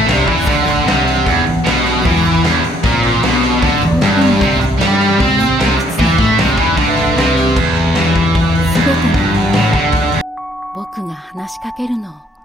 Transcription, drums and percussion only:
0.08 snare loud
0.08 open hi-hat medium
0.28 kick medium
0.28 open hi-hat medium
0.47 kick loud
0.47 open hi-hat medium
0.68 open hi-hat medium
0.88 snare loud
0.88 open hi-hat medium
1.07 open hi-hat medium
1.26 kick loud
1.26 open hi-hat medium
1.47 open hi-hat medium
1.66 snare loud
1.66 open hi-hat medium
1.86 open hi-hat medium
2.05 kick loud
2.05 open hi-hat medium
2.25 open hi-hat medium
2.44 snare medium
2.44 open hi-hat medium
2.64 open hi-hat medium
2.83 kick loud
2.83 open hi-hat medium
3.03 open hi-hat medium
3.23 snare loud
3.23 open hi-hat medium
3.43 open hi-hat medium
3.62 kick loud
3.62 open hi-hat medium
3.81 open hi-hat medium
4.01 snare loud
4.01 open hi-hat medium
4.21 open hi-hat medium
4.41 kick loud
4.41 open hi-hat medium
4.61 open hi-hat medium
4.81 snare loud
4.81 open hi-hat medium
5.01 open hi-hat medium
5.20 kick loud
5.20 open hi-hat medium
5.40 open hi-hat medium
5.60 snare loud
5.60 open hi-hat medium
5.80 open hi-hat medium
5.99 kick loud
5.99 open hi-hat medium
6.18 kick loud
6.18 open hi-hat medium
6.38 snare loud
6.38 open hi-hat medium
6.57 kick medium
6.57 open hi-hat medium
6.77 kick loud
6.77 open hi-hat medium
6.97 open hi-hat medium
7.18 snare medium
7.18 open hi-hat medium
7.37 open hi-hat medium
7.56 kick loud
7.56 crash loud
7.76 open hi-hat soft
7.95 snare loud
7.95 open hi-hat medium
8.15 kick medium
8.15 open hi-hat soft
8.35 kick loud
8.35 open hi-hat medium
8.55 open hi-hat medium
8.75 snare loud
8.75 open hi-hat medium
8.94 open hi-hat medium
9.14 kick loud
9.14 open hi-hat medium
9.34 open hi-hat medium
9.53 snare loud
9.53 open hi-hat medium
9.73 kick medium
9.73 open hi-hat medium
9.92 kick loud
9.92 open hi-hat medium
10.12 open hi-hat medium

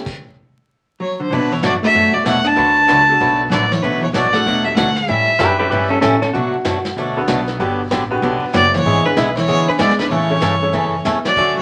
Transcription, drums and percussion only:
0.06 kick medium
0.06 crash medium
1.32 brush sweep soft
1.63 snare medium
1.63 hi-hat pedal medium
1.95 brush sweep medium
2.26 snare medium
2.26 hi-hat pedal medium
2.57 brush sweep soft
2.89 snare medium
2.89 hi-hat pedal medium
3.20 brush sweep soft
3.52 snare medium
3.52 hi-hat pedal medium
3.72 snare soft
3.83 brush sweep soft
4.14 snare medium
4.14 hi-hat pedal medium
4.34 snare soft
4.45 brush sweep soft
4.77 snare medium
4.77 hi-hat pedal medium
4.96 snare soft
5.08 brush sweep soft
5.39 snare medium
5.39 hi-hat pedal medium
5.71 brush sweep soft
6.02 snare medium
6.02 hi-hat pedal medium
6.22 snare soft
6.33 brush sweep soft
6.65 snare medium
6.65 hi-hat pedal medium
6.85 snare soft
6.96 brush sweep medium
7.28 snare medium
7.28 hi-hat pedal medium
7.48 snare soft
7.59 brush sweep soft
7.91 snare medium
7.91 hi-hat pedal medium
8.22 brush sweep soft
8.54 snare medium
8.54 hi-hat pedal medium
8.74 snare soft
8.85 brush sweep soft
9.17 snare medium
9.17 hi-hat pedal medium
9.37 snare soft
9.48 brush sweep medium
9.79 snare medium
9.79 hi-hat pedal medium
9.90 snare soft
9.99 snare soft
10.11 brush sweep medium
10.42 snare medium
10.42 hi-hat pedal medium
10.73 brush sweep medium
11.05 snare medium
11.05 hi-hat pedal medium
11.25 snare medium
11.36 brush sweep soft
11.36 kick medium
11.36 crash medium

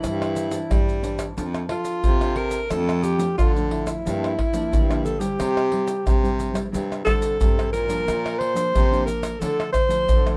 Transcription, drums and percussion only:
0.04 pandeiro medium
0.04 tamborim medium
0.04 shaker medium
0.04 surdo medium
0.22 pandeiro soft
0.22 tamborim medium
0.22 shaker soft
0.36 pandeiro medium
0.36 shaker medium
0.51 pandeiro medium
0.51 shaker medium
0.71 pandeiro medium
0.71 tamborim medium
0.71 shaker medium
0.71 surdo medium
0.89 pandeiro soft
0.89 shaker soft
1.04 pandeiro medium
1.04 shaker medium
1.19 pandeiro medium
1.19 tamborim medium
1.19 shaker medium
1.38 pandeiro medium
1.38 shaker medium
1.38 surdo medium
1.55 pandeiro soft
1.55 tamborim medium
1.55 shaker soft
1.69 pandeiro medium
1.69 tamborim medium
1.85 pandeiro medium
1.85 shaker medium
2.04 pandeiro medium
2.04 shaker medium
2.04 surdo medium
2.21 pandeiro soft
2.21 tamborim medium
2.21 shaker soft
2.36 pandeiro medium
2.51 pandeiro medium
2.51 shaker medium
2.70 pandeiro medium
2.70 tamborim medium
2.70 shaker medium
2.70 surdo medium
2.89 pandeiro soft
2.89 tamborim medium
2.89 shaker soft
3.04 pandeiro medium
3.04 shaker medium
3.20 pandeiro medium
3.20 shaker medium
3.39 pandeiro medium
3.39 tamborim medium
3.39 shaker medium
3.39 surdo medium
3.57 pandeiro soft
3.57 shaker soft
3.71 pandeiro medium
3.87 pandeiro medium
3.87 tamborim medium
3.87 shaker medium
4.07 pandeiro medium
4.07 shaker medium
4.07 surdo medium
4.24 pandeiro soft
4.24 tamborim medium
4.24 shaker soft
4.39 pandeiro medium
4.39 tamborim medium
4.39 surdo medium
4.54 pandeiro medium
4.54 shaker medium
4.73 pandeiro medium
4.73 shaker medium
4.73 surdo medium
4.91 pandeiro soft
4.91 tamborim medium
4.91 shaker soft
5.06 pandeiro soft
5.06 shaker medium
5.21 pandeiro medium
5.21 shaker medium
5.40 pandeiro medium
5.40 tamborim medium
5.40 shaker medium
5.40 surdo medium
5.57 pandeiro soft
5.57 tamborim medium
5.57 shaker soft
5.72 pandeiro medium
5.88 pandeiro medium
5.88 shaker medium
6.07 pandeiro medium
6.07 tamborim medium
6.07 shaker medium
6.07 surdo medium
6.25 pandeiro soft
6.25 shaker soft
6.40 pandeiro medium
6.40 shaker medium
6.55 pandeiro medium
6.55 tamborim medium
6.55 shaker medium
6.74 pandeiro medium
6.74 shaker medium
6.74 surdo medium
6.92 pandeiro soft
6.92 tamborim medium
6.92 shaker soft
7.07 pandeiro medium
7.07 tamborim medium
7.07 shaker medium
7.07 surdo medium
7.22 pandeiro medium
7.22 shaker medium
7.41 pandeiro medium
7.41 shaker medium
7.41 surdo medium
7.59 pandeiro soft
7.59 tamborim medium
7.59 shaker soft
7.74 pandeiro soft
7.74 shaker medium
7.90 pandeiro medium
7.90 shaker medium
8.08 pandeiro medium
8.08 tamborim medium
8.08 shaker medium
8.08 surdo medium
8.26 pandeiro soft
8.26 tamborim medium
8.26 shaker soft
8.41 pandeiro medium
8.56 pandeiro medium
8.56 shaker medium
8.75 pandeiro medium
8.75 tamborim medium
8.75 shaker medium
8.75 surdo medium
8.93 pandeiro soft
8.93 shaker soft
9.08 pandeiro medium
9.08 shaker medium
9.23 pandeiro medium
9.23 tamborim medium
9.23 shaker medium
9.42 pandeiro medium
9.42 shaker medium
9.42 surdo soft
9.60 pandeiro soft
9.60 tamborim medium
9.60 shaker soft
9.74 pandeiro medium
9.74 tamborim medium
9.74 shaker medium
9.74 surdo medium
9.90 pandeiro medium
9.90 shaker medium
10.09 pandeiro medium
10.09 shaker medium
10.09 surdo medium
10.27 pandeiro soft
10.27 tamborim medium
10.27 shaker soft

